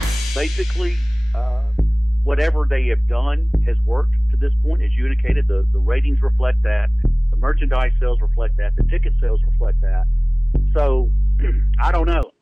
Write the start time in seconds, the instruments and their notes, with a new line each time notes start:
0.03 analog synth bass A1, crash
1.78 analog synth bass A1
3.54 analog synth bass A1
5.29 analog synth bass A1
7.04 analog synth bass E1
8.79 analog synth bass E1
10.54 analog synth bass G1